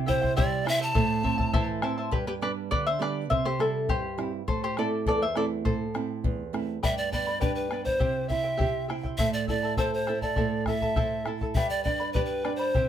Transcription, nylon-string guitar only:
Already playing: C3
0.08 E4
0.38 G3
0.67 E4
0.95 A2
1.23 C4
1.54 E3
1.83 C4
2.11 G2
2.42 G3 B3 D4
2.71 D3
2.99 G3 B3 D4
3.30 C3
3.59 G3 C4 E4
3.89 G2
4.18 G3 C4 E4
4.48 A2
4.77 A3 C4 E4
5.06 E2
5.36 A3 C4 E4
5.66 A2
5.94 A3 C4 E4
6.24 E2
6.53 A3 C4 E4
6.83 G2
7.12 B3
7.42 D4
7.71 B3
8.01 C3
8.31 E4
8.61 G4
8.90 E4
9.19 A2
9.50 E4
9.80 A4
10.10 E4
10.38 A2
10.67 E4
10.97 A4
11.26 E4
11.56 G2
11.85 D4
12.16 G4
12.45 D4
12.74 C3

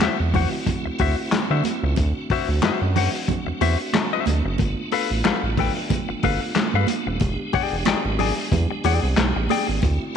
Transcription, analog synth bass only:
0.01 E2
0.20 E2
0.85 D2
1.00 D2
1.50 D3
1.83 C#2
1.97 D2
2.48 D2
2.63 F#2
2.81 F#2
3.47 E2
3.61 E2
4.27 D2
4.45 F#1
4.59 G1
5.11 A1
5.25 A1
5.43 A1
6.08 G1
6.23 G1
6.74 G2
7.07 D#1
7.21 E1
7.72 E1
7.87 G#1
8.05 G#1
8.52 E2
8.84 E2
9.03 C2
9.17 B1
9.36 A1
9.68 G#1
9.83 D2

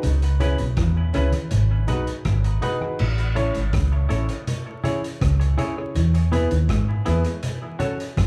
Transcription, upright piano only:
0.40 C#4 E4 G#4 B4
1.13 C#4 E4 G#4 B4
1.33 G#4 B4
1.87 D#4 F#4 G#4 B4
2.61 D#4 F#4 G#4 B4
2.80 D#4 F#4 G#4 B4
3.35 C#4 E4 A4 C#5
4.09 C#4 E4 A4 C#5
4.29 A4 C#5
4.83 C#4 E4 G#4 C#5
5.57 C#4 E4 G#4 C#5
5.77 C#4 E4 G#4 C#5
6.31 B3 E4 G#4 B4
7.05 B3 E4 G#4 B4
7.24 G#4 B4
7.79 C#4 F#4 A4 C#5

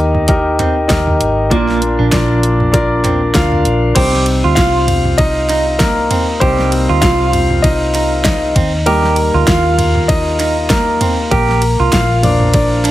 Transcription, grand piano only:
Already playing: D#3 D#4 G4 A#4 D#5
0.28 D#4 G4 A#4 D#5
0.88 D#4 G4 A#4 D#5
1.50 A#2 D4 F4 A#4 D5
2.12 D4 F4 A#4 D5
2.72 D4 F4 A#4 D5
3.34 D4 F4 A#4 F5
3.95 G3 C4 D#4 C5
4.55 F4 F5
5.18 D#4 D#5
5.79 A#3 A#4
6.40 G3 C4 D#4 C5
7.01 F4 F5
7.62 D#4 D#5
8.24 D#4 D#5
8.86 G3 A#3 D#4 A#4
9.47 F4 F5
10.08 D#4 D#5
10.70 A#3 A#4
11.31 A#3 A#4
11.93 F4 F5
12.23 F3 A#3 D4 D5
12.54 D4 D5

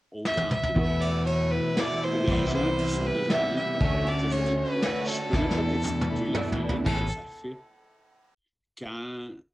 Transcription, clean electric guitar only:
0.75 E2 B2 E3 A3 B3
0.79 E4
1.76 E2 B2 E3 A3 B3
1.80 E4
2.28 C3 E3 G3 B3
2.32 E4
3.30 C3 E3 G3 B3
3.34 E4
3.81 D3 A3 C#4 F#4
4.81 D3 A3 C#4 F#4
5.31 E2 B2 E3 A3 D4
5.36 E4
6.33 E2 B2 E3 A3 D4 E4
6.85 A2 E3 B3 C#4 G#4

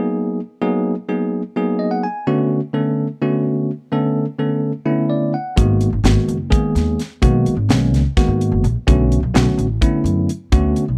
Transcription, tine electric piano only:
Already playing: F#3 A#3 B3 D#4 G#4
0.62 F#3 A#3 B3 D#4 G#4
1.09 F#3 A#3 B3 D#4 G#4
1.56 F#3 A#3 B3 D#4 G#4
1.79 D#5
1.91 F#5
2.04 G#5
2.27 D3 A3 B3 C#4 F#4
2.74 D3 A3 B3 C#4 A4
3.22 D3 A3 B3 C#4 F#4
3.92 D3 A3 B3 C#4 A4
4.39 D3 A3 B3 C#4 A4
4.86 D3 A3 B3 C#4 E4
5.10 D5
5.34 F#5
5.56 D#3 G#3 A#3 B3 F#4
6.04 D#3 G#3 A#3 B3 F#4
6.50 D#3 G#3 A#3 B3 G#4
7.22 D#3 G#3 A#3 B3 F#4
7.70 D#3 G#3 A#3 B3 C#4
8.17 D#3 G#3 A#3 B3 F#4
8.87 D3 A3 B3 C#4 F#4
9.34 D3 A3 B3 C#4 F#4
9.81 D3 A3 B3 C#4 E4
10.52 D3 A3 B3 C#4 F#4

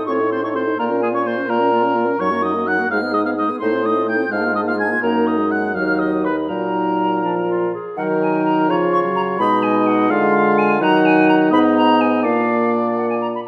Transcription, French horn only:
Already playing: D#4
0.09 C4
0.20 D#4
0.31 C4
0.43 D#4
0.54 C4
0.66 D#4
0.77 A#3
0.89 C#4
1.02 A#3
1.14 C#4
1.25 A#3
1.37 C#4
1.49 A#3
1.60 C#4
1.72 A#3
1.83 C#4
1.95 A#3
2.07 C#4
2.19 F#3
2.31 A#3
2.42 F#3
2.55 A#3
2.66 F#3
2.79 A#3
2.89 G#3
3.02 B3
3.13 G#3
3.25 B3
3.37 G#3
3.49 B3
3.61 A3
3.72 C4
3.84 A3
3.94 C4
4.05 A3
4.17 C4
4.29 G#3
4.41 A#3
4.52 G#3
4.63 A#3
4.75 G#3
4.87 A#3
5.00 A#3
5.38 G#3
5.75 F#3
6.48 F#3
7.23 F3
7.98 F#3
8.69 F3
9.05 F#3
9.39 G#3
10.10 G#3
10.81 F#3
11.52 B3
12.24 A#3

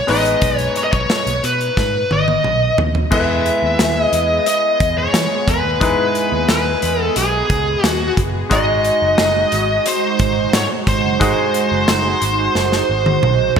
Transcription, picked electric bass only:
0.09 A1
0.42 B1
0.93 B1
1.27 B1
1.43 B2
1.77 G#2
2.11 G#1
2.45 B1
2.78 D#2
3.12 E2
3.63 D#2
3.79 D#2
4.13 E2
4.81 E2
5.14 E3
5.48 E2
5.64 D#2
5.81 E2
6.32 D#2
6.49 D#2
6.83 E2
7.17 B1
7.50 C#2
7.84 D#2
8.17 F#1
8.51 G#1
9.02 F#1
9.19 F#1
9.53 G#1
10.20 G#1
10.54 G#2
10.87 G#1
11.04 F#1
11.21 G#1
11.72 F#1
11.88 F#1
12.22 G#1
12.56 F#1
12.89 G#1
13.23 B1

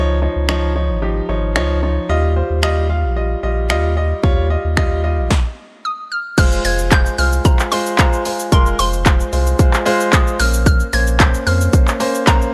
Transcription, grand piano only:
Already playing: F3 D#4 C#5
0.22 F3 D#4 C#5
0.48 F3 D#4 C#5
0.76 F3 D#4 C#5
1.02 F3 D#4 G4
1.29 F3 D#4 C#5
1.56 F3 D#4 C#5
1.83 F3 D#4 C#5
2.09 G3 F4 D#5
2.36 G3 F4 C5
2.62 G3 F4 D#5
2.89 G3 F4 F5
3.16 G3 F4 D#5
3.43 G3 F4 D#5
3.70 G3 F4 D#5
3.96 G3 F4 D#5
4.23 G3 F4 C#5
4.50 G3 F4 D#5
4.77 G3 F4 D#5
5.04 G3 F4 D#5
6.38 G#3 F4 C5
6.65 G#3 F4 C5
6.91 G#3 F4 C5
7.18 G#3 F4 C5
7.45 G#3 F4 C5
7.72 G#3 F4 C5
7.99 G#3 F4 C5
8.26 G#3 F4 C5
8.53 G#3 F4 A#4
8.79 G#3 F4 C5
9.06 G#3 F4 C5
9.33 G#3 F4 C5
9.59 G#3 F4 C5
9.85 G#3 F4 C5
10.12 G#3 F4 C5
10.39 A#3 C#4 C5
10.93 A#3 C#4 C5
11.20 A#3 C#4 C5
11.46 A#3 C#4 C5
11.73 A#3 C#4 C5
12.00 A#3 C#4 C5
12.27 A#3 C#4 C5

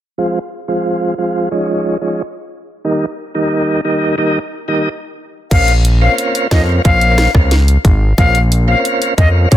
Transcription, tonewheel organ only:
0.18 F3 G#3 C4 F4
0.68 F3 G#3 C4 F4
1.18 F3 G#3 C4 F4
1.51 F3 G#3 C#4 D#4
2.01 F3 G#3 C#4 D#4
2.85 D#3 G3 A#3 D#4
3.35 D#3 G3 A#3 D#4
3.85 D#3 G3 A#3 D#4
4.18 D#3 G3 A#3 D#4
4.68 D#3 G3 A#3 D#4
5.51 A#3 C4 C#4 F4
6.01 A#3 C4 C#4 F4
6.51 A#3 C4 C#4 F4
6.84 A#3 C4 C#4 F4
7.34 A#3 C4 C#4 F4
8.18 A#3 C4 C#4 F4
8.68 A#3 C4 C#4 F4
9.18 A#3 C4 C#4 F4
9.51 A#3 C4 C#4 F4

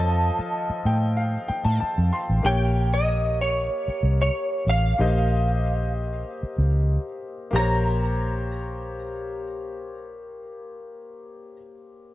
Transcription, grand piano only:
Already playing: F3 F4 A4 D#5
0.86 G5
1.17 F5
1.48 G5
1.65 A5
1.80 A5
2.13 C6
2.43 A#3 G4 A#4 C#5
4.98 A#3 G4 C5 D#5
7.51 A#3 G4
7.55 C5 C#5

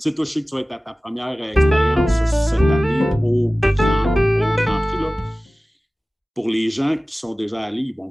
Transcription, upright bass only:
1.56 D2
1.97 C#2
2.07 A1
2.59 D2
3.11 A1
3.64 G1
4.16 A1
4.67 G1
5.18 A1

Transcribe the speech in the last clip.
sais, toi, je sais que tu vas être à ta première expérience cette année au Grand, au grand Prix. Là. Pour les gens qui sont déjà allés, ils vont